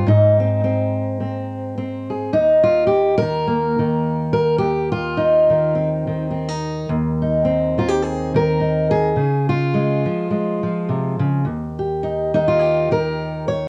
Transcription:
0.06 2.30 G#2 medium
0.06 2.32 D#4 medium
0.40 0.63 C4 soft
0.64 1.19 C4 soft
1.20 1.76 C4 soft
1.78 2.31 C4 soft
2.10 2.31 G#4 soft
2.33 4.60 D#2 medium
2.33 3.22 D#4 medium
2.64 2.86 F4 medium
2.87 3.17 G4 medium
3.18 4.32 A#4 loud
3.22 3.78 D#3 medium
3.47 4.58 A#3 soft
3.79 5.50 D#3 medium
4.33 4.58 A#4 medium
4.58 6.88 D#2 medium
4.58 4.91 G4 medium
4.92 5.74 F4 medium
5.17 6.30 D#4 medium
5.50 6.06 D#3 medium
5.75 6.29 C4 soft
6.07 7.77 D#3 medium
6.31 6.49 C4 soft
6.49 6.89 D#4 soft
6.89 9.17 D#2 medium
7.22 8.59 D#4 soft
7.45 9.13 C4 soft
7.78 8.33 D#3 medium
7.78 7.88 F4 medium
7.88 8.02 G4 medium
8.02 8.35 G#4 loud
8.34 9.16 D#3 medium
8.34 8.90 A#4 medium
8.60 9.14 D#4 soft
8.91 9.48 G#4 medium
9.16 10.06 C#3 medium
9.49 11.44 F4 medium
9.74 10.29 G#3 soft
10.05 10.62 F3 medium
10.30 11.44 G#3 soft
10.63 11.41 F3 medium
10.89 11.19 C3 medium
11.19 11.44 C#3 medium
11.45 13.68 D#2 medium
11.79 12.58 G4 soft
12.03 12.34 D#4 soft
12.34 12.90 D#3 medium
12.34 13.03 D#4 medium
12.48 12.91 F4 medium
12.59 13.48 G4 medium
12.91 13.68 D#3 medium
12.91 13.48 A#4 medium
13.48 13.68 C#5 medium

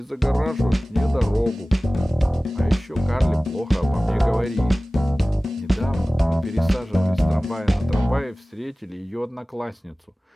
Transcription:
0.22 0.41 B1 medium
0.22 kick loud
0.22 closed hi-hat medium
0.35 closed hi-hat soft
0.35 muted conga soft
0.46 open hi-hat medium
0.46 high conga medium
0.59 0.68 B1 medium
0.59 closed hi-hat soft
0.59 high conga medium
0.72 kick medium
0.72 snare medium
0.72 muted conga soft
0.83 closed hi-hat soft
0.83 muted conga soft
0.96 1.14 C#2 medium
0.96 open hi-hat medium
0.96 high conga medium
0.96 low conga medium
1.10 closed hi-hat soft
1.21 1.40 G#1 medium
1.21 kick loud
1.21 closed hi-hat medium
1.21 muted conga soft
1.21 low conga medium
1.35 closed hi-hat soft
1.46 open hi-hat medium
1.46 high conga medium
1.60 closed hi-hat soft
1.71 kick loud
1.71 snare loud
1.84 1.93 F#1 medium
1.84 closed hi-hat soft
1.84 muted conga soft
1.84 high conga medium
1.95 2.05 E1 loud
1.95 open hi-hat medium
1.95 low conga medium
2.09 2.18 D#1 medium
2.09 closed hi-hat soft
2.21 2.40 E1 medium
2.21 kick loud
2.21 closed hi-hat medium
2.21 muted conga soft
2.34 closed hi-hat soft
2.34 muted conga soft
2.45 open hi-hat medium
2.45 high conga medium
2.58 2.68 E1 medium
2.58 closed hi-hat soft
2.58 high conga medium
2.71 kick loud
2.71 snare loud
2.84 closed hi-hat soft
2.96 3.14 F#1 medium
2.96 open hi-hat medium
2.96 high conga medium
2.96 low conga medium
3.09 closed hi-hat soft
3.21 3.39 D#2 medium
3.21 kick loud
3.21 closed hi-hat medium
3.21 muted conga soft
3.21 low conga medium
3.34 closed hi-hat soft
3.45 open hi-hat medium
3.45 high conga medium
3.58 closed hi-hat soft
3.71 kick loud
3.71 snare loud
3.71 muted conga soft
3.82 3.92 C#2 medium
3.82 closed hi-hat soft
3.82 high conga medium
3.94 4.08 A1 medium
3.94 open hi-hat medium
3.94 low conga medium
4.08 4.21 A#1 medium
4.08 closed hi-hat soft
4.20 4.39 B1 loud
4.20 kick loud
4.20 closed hi-hat medium
4.20 muted conga soft
4.34 closed hi-hat soft
4.44 open hi-hat medium
4.44 high conga medium
4.57 4.67 B1 medium
4.57 closed hi-hat soft
4.57 high conga medium
4.70 kick medium
4.70 snare loud
4.83 closed hi-hat soft
4.94 5.13 C#2 medium
4.94 open hi-hat medium
4.94 high conga medium
4.94 low conga medium
5.08 closed hi-hat soft
5.20 5.38 G#1 medium
5.20 kick loud
5.20 closed hi-hat medium
5.20 muted conga soft
5.20 low conga medium
5.32 closed hi-hat soft
5.44 open hi-hat medium
5.44 high conga medium
5.58 closed hi-hat soft
5.70 kick loud
5.70 snare loud
5.81 5.91 F#1 medium
5.81 closed hi-hat soft
5.81 muted conga soft
5.81 high conga medium
5.94 6.04 E1 loud
5.94 open hi-hat medium
5.94 low conga medium
6.07 6.16 D#1 medium
6.07 closed hi-hat soft
6.19 6.38 E2 loud
6.19 kick medium
6.19 closed hi-hat medium
6.19 muted conga soft
6.32 closed hi-hat soft
6.32 muted conga soft
6.43 open hi-hat medium
6.43 high conga medium
6.57 6.66 E2 medium
6.57 closed hi-hat soft
6.57 high conga medium
6.69 kick medium
6.69 snare loud
6.82 closed hi-hat soft
6.82 muted conga soft
6.93 7.12 F#2 medium
6.93 open hi-hat medium
6.93 high conga medium
6.93 low conga medium
7.06 closed hi-hat soft
7.18 7.37 D#2 medium
7.18 kick loud
7.18 closed hi-hat medium
7.18 muted conga soft
7.18 low conga medium
7.31 closed hi-hat soft
7.31 muted conga soft
7.43 open hi-hat medium
7.43 high conga medium
7.56 closed hi-hat soft
7.68 7.77 F#1 medium
7.68 kick loud
7.68 snare loud
7.80 7.89 E1 medium
7.80 closed hi-hat soft
7.80 high conga medium
7.92 8.16 B1 loud
7.92 kick loud
7.92 crash medium
7.92 high conga medium

